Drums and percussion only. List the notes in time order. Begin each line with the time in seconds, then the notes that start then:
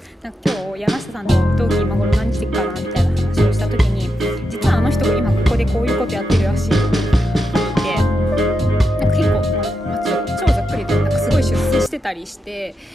0.46 snare
0.88 snare
1.29 closed hi-hat
1.71 closed hi-hat
2.13 kick, cross-stick, closed hi-hat
2.34 closed hi-hat
2.54 closed hi-hat
2.76 closed hi-hat
2.96 closed hi-hat
3.17 closed hi-hat
3.38 closed hi-hat
3.59 closed hi-hat
3.79 kick, cross-stick, closed hi-hat
4.00 closed hi-hat
4.21 closed hi-hat
4.62 closed hi-hat
5.03 closed hi-hat
5.46 kick, cross-stick, closed hi-hat
5.67 closed hi-hat
5.88 closed hi-hat
6.09 closed hi-hat
6.30 snare
6.71 snare
6.93 snare
7.13 kick, snare
7.35 snare
7.55 snare
7.77 snare
7.96 closed hi-hat
8.38 closed hi-hat
8.59 closed hi-hat
8.80 kick, cross-stick, closed hi-hat
9.22 closed hi-hat
9.43 closed hi-hat
9.63 closed hi-hat
10.06 closed hi-hat
10.27 closed hi-hat
10.47 kick, cross-stick, closed hi-hat
10.69 closed hi-hat
10.89 closed hi-hat
11.11 closed hi-hat
11.31 closed hi-hat
11.72 closed hi-hat